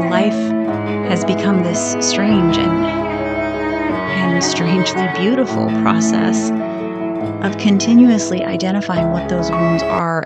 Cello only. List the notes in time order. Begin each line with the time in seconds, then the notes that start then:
Already playing: C#4
0.13 A3
0.67 G#3
1.47 G#3
1.73 B3
2.29 E4
3.10 D#4
3.89 C#4
4.43 D#4
4.97 C#4
5.52 A3
6.61 F#3
7.20 E3
8.97 C#4